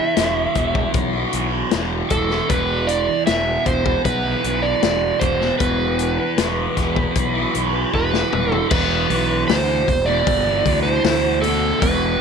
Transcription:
Already playing: distorted electric guitar E2, electric slide guitar E5
0.15 fingered electric bass E1, distorted electric guitar E2 B2 E3, snare, closed hi-hat
0.55 fingered electric bass E1, distorted electric guitar E2 B2 E3, kick, closed hi-hat
0.75 muted distorted electric guitar stroke, kick
0.94 fingered electric bass B1, kick, closed hi-hat
1.13 distorted electric guitar B2 E3
1.32 fingered electric bass B1, distorted electric guitar E2 B2 E3, closed hi-hat
1.51 distorted electric guitar B2 E3
1.71 fingered electric bass E1, distorted electric guitar E2 B2 E3, snare, closed hi-hat
2.10 fingered electric bass E1, distorted electric guitar E2 B2 E3, electric slide guitar A4, kick, closed hi-hat
2.29 distorted electric guitar B2 E3, snare
2.49 fingered electric bass E1, distorted electric guitar E2 B2 E3, electric slide guitar B4, kick, closed hi-hat
2.87 electric slide guitar D5, closed hi-hat
3.07 muted distorted electric guitar stroke
3.26 fingered electric bass E1, distorted electric guitar E2 B2 E3, electric slide guitar E5, snare, closed hi-hat
3.65 fingered electric bass E1, distorted electric guitar E2 B2 E3, electric slide guitar C5, kick, closed hi-hat
3.85 muted distorted electric guitar stroke, kick
4.05 fingered electric bass B1, electric slide guitar B4, kick, closed hi-hat
4.23 distorted electric guitar B2 E3
4.43 fingered electric bass B1, distorted electric guitar E2 B2 E3, closed hi-hat
4.62 distorted electric guitar B2 E3, electric slide guitar D5
4.81 fingered electric bass E1, distorted electric guitar E2 B2 E3, snare, closed hi-hat
5.20 fingered electric bass E1, distorted electric guitar E2 B2 E3, electric slide guitar C5, kick, closed hi-hat
5.40 distorted electric guitar B2 E3, snare
5.59 fingered electric bass E1, distorted electric guitar E2 B2 E3, electric slide guitar B4, kick, closed hi-hat
5.99 closed hi-hat
6.18 muted distorted electric guitar stroke
6.36 fingered electric bass E1, distorted electric guitar E2 B2 E3, snare, closed hi-hat
6.75 fingered electric bass E1, distorted electric guitar E2 B2 E3, kick, snare, closed hi-hat
6.96 muted distorted electric guitar stroke, kick
7.15 fingered electric bass B1, kick, closed hi-hat
7.34 distorted electric guitar B2 E3
7.54 fingered electric bass B1, distorted electric guitar E2 B2 E3, closed hi-hat
7.73 distorted electric guitar B2 E3
7.92 fingered electric bass E1, distorted electric guitar E2 B2 E3, electric slide guitar B4, kick
8.13 snare
8.31 fingered electric bass E1, distorted electric guitar E2 B2 E3, mid tom
8.51 distorted electric guitar B2 E3, electric slide guitar A4, floor tom
8.71 fingered electric bass E1, distorted electric guitar E2 B2 E3, electric slide guitar B4, kick, crash
9.09 fingered electric bass B1, distorted electric guitar E2 B2 E3, open hi-hat
9.48 fingered electric bass D2, distorted electric guitar E2 B2 E3, electric slide guitar C5, snare, open hi-hat
9.68 distorted electric guitar B2 E3
9.88 fingered electric bass E1, muted distorted electric guitar stroke, kick, open hi-hat
10.06 distorted electric guitar B2 E3, electric slide guitar D5
10.27 fingered electric bass G1, kick, open hi-hat
10.45 distorted electric guitar B2 E3
10.65 fingered electric bass D2, distorted electric guitar E2 B2 E3, kick, open hi-hat
10.83 distorted electric guitar E3, electric slide guitar C5
10.87 distorted electric guitar B2
11.03 fingered electric bass D2, distorted electric guitar E2 B2 E3, snare, open hi-hat
11.23 distorted electric guitar B2 E3
11.42 distorted electric guitar E2 B2 E3, electric slide guitar A4, open hi-hat
11.80 fingered electric bass E1, distorted electric guitar E2 B2 E3, electric slide guitar B4, kick, open hi-hat

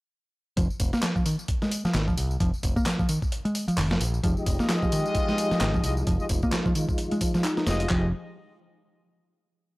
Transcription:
0.57 picked electric bass F1 F3, kick, closed hi-hat, tambourine
0.70 tambourine
0.80 picked electric bass F1, kick, closed hi-hat, open hi-hat, tambourine
0.93 picked electric bass A#3, snare, tambourine
1.03 picked electric bass F3, snare, clap, closed hi-hat, tambourine
1.16 picked electric bass F3, kick, tambourine
1.26 picked electric bass D#3, closed hi-hat, open hi-hat, tambourine
1.39 tambourine
1.48 kick, closed hi-hat, tambourine
1.62 picked electric bass G#3, snare, tambourine
1.71 closed hi-hat, open hi-hat, tambourine
1.85 picked electric bass F3, muted picked electric bass stroke, snare, tambourine
1.94 picked electric bass G#1 D#3, snare, clap, closed hi-hat, tambourine
2.08 picked electric bass F3, kick, tambourine
2.17 picked electric bass C2, closed hi-hat, open hi-hat, tambourine
2.31 tambourine
2.40 picked electric bass F1 F3, kick, closed hi-hat, tambourine
2.54 tambourine
2.63 picked electric bass F1, kick, closed hi-hat, open hi-hat, tambourine
2.76 picked electric bass A#3, kick, tambourine
2.86 picked electric bass F3, snare, clap, closed hi-hat, tambourine
2.99 picked electric bass F3, kick, tambourine
3.09 picked electric bass D#3, closed hi-hat, open hi-hat, tambourine
3.22 kick, tambourine
3.32 closed hi-hat, tambourine
3.45 picked electric bass G#3, closed hi-hat, tambourine
3.55 closed hi-hat, open hi-hat, tambourine
3.68 picked electric bass F3, muted picked electric bass stroke, closed hi-hat, tambourine
3.77 picked electric bass F1 D#3, clap, open hi-hat, tambourine
3.91 picked electric bass F3, snare, tambourine
4.00 picked electric bass A#1, closed hi-hat, open hi-hat, tambourine
4.14 tambourine
4.23 picked electric bass F1 F3, tonewheel organ F3 G#3 D#4 G4, kick, closed hi-hat, tambourine
4.37 brass ensemble G#3 F4 G4 D#5, tambourine
4.46 picked electric bass F1, kick, closed hi-hat, open hi-hat, tambourine
4.59 picked electric bass A#3, snare, tambourine
4.69 picked electric bass F3, snare, clap, closed hi-hat, tambourine
4.82 picked electric bass F3, kick, tambourine
4.92 picked electric bass D#3, closed hi-hat, open hi-hat, tambourine
5.06 tambourine
5.15 kick, closed hi-hat, tambourine
5.29 picked electric bass G#3, snare, tambourine
5.38 closed hi-hat, open hi-hat, tambourine
5.51 picked electric bass F3, muted picked electric bass stroke, snare, tambourine
5.61 picked electric bass G#1 D#3, snare, clap, closed hi-hat, tambourine
5.74 picked electric bass F3, kick, tambourine
5.84 picked electric bass C2, brass ensemble G#3 F4 G4 D#5, closed hi-hat, open hi-hat, tambourine
5.97 tambourine
6.07 picked electric bass F1 F3, tonewheel organ F4, kick, closed hi-hat, tambourine
6.20 brass ensemble G#3 F4 G4 D#5, tambourine
6.29 picked electric bass F1, kick, closed hi-hat, open hi-hat, tambourine
6.42 picked electric bass A#3, kick, tambourine
6.52 picked electric bass F3, snare, clap, closed hi-hat, tambourine
6.66 picked electric bass F3, kick, tambourine
6.75 picked electric bass D#3, closed hi-hat, open hi-hat, tambourine
6.89 kick, tambourine
6.98 closed hi-hat, tambourine
7.11 picked electric bass G#3, closed hi-hat, tambourine
7.21 picked electric bass F3, kick, closed hi-hat, open hi-hat, tambourine
7.34 picked electric bass F3, snare, tambourine
7.44 picked electric bass D#4, clap, closed hi-hat, tambourine
7.57 picked electric bass D#4, snare, tambourine
7.67 picked electric bass F1, brass ensemble G#3 F4 G4 D#5, snare, open hi-hat, tambourine
7.80 closed hi-hat, tambourine
7.89 picked electric bass F1 F3, tonewheel organ F3 D#4 G4 G#4, brass ensemble G#3 F4 G4 D#5, kick, clap

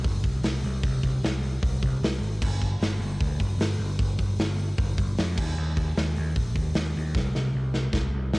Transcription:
0.04 picked electric bass G1, kick, open hi-hat
0.24 picked electric bass C2, kick, open hi-hat
0.43 picked electric bass C2, snare, open hi-hat
0.63 picked electric bass C2, open hi-hat
0.83 picked electric bass C2, kick, open hi-hat
1.03 picked electric bass C2, kick, open hi-hat
1.23 picked electric bass C2, snare, open hi-hat
1.43 open hi-hat
1.63 picked electric bass C2, kick, open hi-hat
1.83 picked electric bass C2, kick, open hi-hat
2.03 picked electric bass C2, snare, open hi-hat
2.21 picked electric bass G#1, open hi-hat
2.41 picked electric bass G1, kick, crash
2.61 kick, open hi-hat
2.81 picked electric bass G1, snare, open hi-hat
2.99 picked electric bass G1, open hi-hat
3.20 picked electric bass D2, kick, open hi-hat
3.40 picked electric bass G1, kick, open hi-hat
3.58 picked electric bass G1, snare, open hi-hat
3.79 picked electric bass G1, open hi-hat
3.99 picked electric bass G1, kick, open hi-hat
4.19 picked electric bass G1, kick, open hi-hat
4.39 picked electric bass G1, snare, open hi-hat
4.58 open hi-hat
4.78 picked electric bass G1, kick, open hi-hat
4.98 picked electric bass G1, kick, open hi-hat
5.18 picked electric bass F2, snare, open hi-hat
5.38 picked electric bass D#2, kick, crash
5.58 picked electric bass D#2
5.77 kick, open hi-hat
5.97 picked electric bass D#2, snare, open hi-hat
6.16 picked electric bass D#2, open hi-hat
6.36 picked electric bass A#1, kick, open hi-hat
6.55 picked electric bass D#2, kick, open hi-hat
6.74 picked electric bass D#2, snare, open hi-hat
6.95 picked electric bass D#2, open hi-hat
7.14 picked electric bass C2, kick, snare
7.35 picked electric bass C2, snare
7.54 picked electric bass C2
7.74 snare
7.93 picked electric bass C2, kick, snare
8.14 picked electric bass C2
8.33 picked electric bass C2, snare

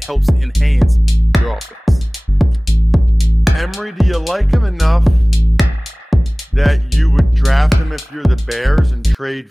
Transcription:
0.02 open hi-hat
0.15 analog synth bass G1
0.28 kick
0.55 analog synth bass A1, open hi-hat
0.82 kick
0.95 analog synth bass A1
1.08 open hi-hat
1.35 analog synth bass A1, finger snap, kick
1.61 open hi-hat
1.88 analog synth bass A1, kick
2.01 open hi-hat
2.14 open hi-hat
2.28 analog synth bass G1
2.41 kick
2.67 analog synth bass A1, open hi-hat
2.94 kick
3.07 analog synth bass A1
3.20 open hi-hat
3.47 analog synth bass A1, finger snap, kick
3.74 open hi-hat
4.00 analog synth bass A1, kick
4.14 open hi-hat
4.27 open hi-hat
4.40 analog synth bass G1
4.53 kick
4.80 analog synth bass A1, open hi-hat
5.07 kick
5.20 analog synth bass A1
5.33 open hi-hat
5.60 analog synth bass A1, finger snap, kick
5.86 open hi-hat
6.13 analog synth bass A1, kick
6.26 open hi-hat
6.39 open hi-hat
6.53 analog synth bass G1
6.66 kick
6.92 analog synth bass A1, open hi-hat
7.19 kick
7.32 analog synth bass A1
7.45 open hi-hat
7.72 analog synth bass A1, finger snap, kick
7.98 open hi-hat
8.25 analog synth bass A1, kick
8.38 open hi-hat
8.51 open hi-hat
8.65 analog synth bass G1
8.78 kick
9.05 analog synth bass A1, open hi-hat

